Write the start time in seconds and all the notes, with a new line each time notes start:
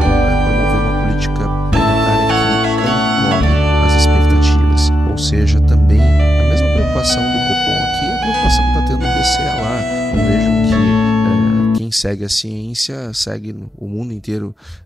0.01 G2 D3 B3 G4 B4 D5 G5
0.05 G1 G3 D4 G4 D5
0.38 G4
0.61 D3
0.94 D4
1.16 F#2
1.50 G2
1.72 A1 A2 E3 A3 C#4 E4 A4 C#5 E5 A5
2.07 E4
2.29 E3 C#5 F#5
2.64 C#4 C#5 E5
2.78 C#5 E5
2.85 B2 C#5 F#5
3.17 C#3
3.31 C#5 E5
3.40 D2 D3 D4 F#4 A4 D5
3.73 F#4
3.96 D3
4.30 D4
5.08 D2
5.43 D4
5.63 D3
5.98 F#4 E5
6.20 G2 D5
6.54 A2
6.76 B1 B2 D#5
7.10 B3 F#5
7.33 D#3
7.67 D#4
7.89 F#2
8.21 A3 G#5
8.34 B3
8.44 B1 B2
8.79 B3
9.01 E3 F#5
9.34 E4
9.50 F#5
9.56 B2 E5
9.91 B3
10.13 A1 A2 D3 A3 D4 E5
10.47 D4
10.70 A1 A2 A4 C#5
11.03 C#4
11.27 E3
11.60 E4